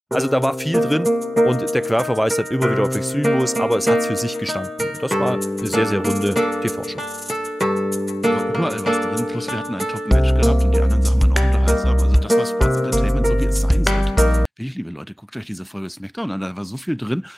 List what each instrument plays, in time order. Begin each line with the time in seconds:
0.11 kora C3 A#4, shaker
0.27 shaker
0.43 shaker
0.59 shaker
0.74 kora A#3 D#4 A#4, shaker
0.90 shaker
1.05 kora A#3, shaker
1.22 shaker
1.36 kora A#3 D#4 A#4, shaker
1.53 shaker
1.68 shaker
1.83 shaker
1.99 kora D#4, shaker
2.15 shaker
2.30 kora A#4, shaker
2.46 shaker
2.62 kora C3 A#4, shaker
2.85 shaker
2.93 shaker
3.09 shaker
3.24 kora A#3 D#4 A#4, shaker
3.40 shaker
3.55 kora A#3, shaker
3.71 shaker
3.86 kora A#3 D#4 A#4, shaker
4.02 shaker
4.18 shaker
4.33 shaker
4.48 kora D#4, shaker
4.64 shaker
4.79 kora A#4, shaker
4.95 shaker
5.11 kora G2 A4, shaker
5.26 shaker
5.42 shaker
5.58 shaker
5.66 shaker
5.73 kora A#3 D4 A4
5.89 shaker
6.04 kora A#3, shaker
6.10 shaker
6.15 shaker
6.21 shaker
6.26 shaker
6.31 shaker
6.36 kora A#3 D4 A4, shaker
6.52 shaker
6.68 shaker
6.84 shaker
6.98 kora D4, shaker
7.03 shaker
7.07 shaker
7.10 shaker
7.14 shaker
7.18 shaker
7.22 shaker
7.24 shaker
7.29 kora A4, shaker
7.45 shaker
7.61 kora G2 A4, shaker
7.76 shaker
7.92 shaker
8.08 shaker
8.23 kora A#3 D4 A4, shaker
8.39 shaker
8.54 kora A#3
8.70 shaker
8.78 shaker
8.86 kora A#3 D4 A4
9.02 shaker
9.17 shaker
9.48 kora D4, shaker
9.65 shaker
9.80 kora A4, shaker
9.96 shaker
10.11 sub bass C2, kora C3, kick, shaker
10.28 shaker
10.42 kora A#3, open hi-hat, shaker
10.59 shaker
10.74 kora A#4, shaker
10.90 shaker
11.05 open hi-hat, shaker
11.21 kick, shaker
11.36 kora G3, finger snap, shaker
11.53 shaker
11.67 kora A#3 D#4 A#4, open hi-hat, shaker
11.83 sub bass C2
11.99 shaker
12.14 kick, shaker
12.30 kora A#3 D#4 A#4, open hi-hat, shaker
12.46 shaker
12.61 kora C3, kick, shaker
12.77 shaker
12.92 sub bass G1, kora A#3, open hi-hat, shaker
13.09 shaker
13.24 kora A#4, shaker
13.41 shaker
13.56 open hi-hat, shaker
13.70 kick, shaker
13.86 kora G3, finger snap, shaker
14.03 shaker
14.17 sub bass A#1, kora A#3 D#4 A#4, kick, open hi-hat, shaker
14.34 shaker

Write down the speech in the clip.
Also da war viel drin und der Querverweis dann immer wieder auf Extremos, aber es hat für sich gestanden. Und das war eine sehr, sehr runde TV-Show. Da war überall was drin, plus wir hatten ein Top-Match gehabt und die anderen Sachen waren auch unterhaltsam. Also das war Sports Entertainment, so wie es sein sollte. Wirklich, liebe Leute, guckt euch diese Folge SmackDown an, da war so viel drin.